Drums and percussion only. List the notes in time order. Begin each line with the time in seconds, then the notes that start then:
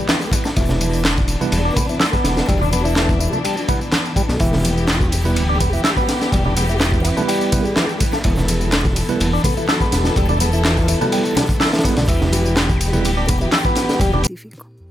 0.09 snare, clap, ride, tambourine, high conga
0.21 tambourine
0.32 kick, ride, tambourine
0.45 snare, tambourine
0.56 kick, ride, tambourine
0.69 snare, low conga
0.81 ride, tambourine, high conga
0.93 tambourine
1.05 snare, clap, ride, tambourine
1.17 kick, tambourine
1.28 ride, tambourine
1.41 tambourine, high conga, low conga
1.52 ride, tambourine
1.76 kick, ride, tambourine, low conga
1.89 tambourine
2.00 snare, clap, ride, tambourine, high conga
2.13 kick, tambourine
2.24 snare, ride, tambourine
2.37 snare, tambourine
2.48 kick, ride, tambourine
2.62 low conga
2.73 ride, tambourine, high conga
2.85 tambourine
2.96 snare, clap, ride, tambourine
3.09 kick, tambourine
3.20 tambourine
3.32 tambourine, high conga, low conga
3.45 ride, tambourine
3.57 tambourine
3.68 kick, ride, tambourine, low conga
3.81 tambourine
3.92 snare, clap, ride, tambourine, high conga
4.05 tambourine
4.16 kick, ride, tambourine
4.29 snare, tambourine
4.40 kick, ride, tambourine
4.53 snare, low conga
4.64 ride, tambourine, high conga
4.77 tambourine
4.88 snare, clap, ride, tambourine
5.01 kick, tambourine
5.12 ride, tambourine
5.25 tambourine, high conga, low conga
5.36 ride, tambourine
5.60 kick, ride, tambourine, low conga
5.73 tambourine
5.84 snare, clap, ride, tambourine, high conga
5.97 kick, tambourine
6.09 snare, ride, tambourine
6.21 snare, tambourine
6.32 kick, ride, tambourine
6.45 low conga
6.56 ride, tambourine, high conga
6.69 tambourine
6.80 snare, clap, ride, tambourine
6.92 kick, tambourine
7.05 ride, tambourine
7.17 tambourine, high conga, low conga
7.29 ride, tambourine
7.41 tambourine
7.52 kick, ride, tambourine, low conga
7.65 tambourine
7.76 snare, clap, ride, tambourine, high conga
7.89 tambourine
8.00 kick, ride, tambourine
8.13 snare, tambourine
8.24 kick, ride, tambourine
8.37 snare, low conga
8.48 ride, tambourine, high conga
8.61 tambourine
8.72 snare, clap, ride, tambourine
8.85 kick, tambourine
8.96 ride, tambourine
9.09 tambourine, high conga, low conga
9.20 ride, tambourine
9.44 kick, ride, tambourine, low conga
9.57 tambourine
9.69 snare, clap, ride, tambourine, high conga
9.80 kick, tambourine
9.92 snare, ride, tambourine
10.05 snare, tambourine
10.16 kick, ride, tambourine
10.29 tambourine, low conga
10.40 ride, tambourine, high conga
10.53 tambourine
10.65 snare, clap, ride, tambourine
10.77 kick, tambourine
10.88 ride, tambourine
11.01 tambourine, high conga, low conga
11.12 ride, tambourine
11.25 tambourine
11.36 snare, ride, tambourine, low conga
11.49 kick, tambourine
11.60 snare, clap, ride, tambourine, high conga
11.66 snare, ride
11.73 snare, ride, tambourine
11.78 snare, ride
11.85 kick, ride, tambourine
11.96 snare, ride, tambourine
12.08 kick, ride, tambourine
12.21 snare, low conga
12.32 ride, tambourine, high conga
12.46 tambourine
12.57 snare, clap, ride, tambourine
12.69 kick, tambourine
12.80 ride, tambourine
12.93 tambourine, high conga, low conga
13.05 ride, tambourine
13.28 kick, ride, tambourine, low conga
13.41 tambourine
13.52 snare, clap, ride, tambourine, high conga
13.65 kick, tambourine
13.75 snare, ride, tambourine
13.89 snare, tambourine
14.00 kick, ride, tambourine
14.14 low conga
14.23 ride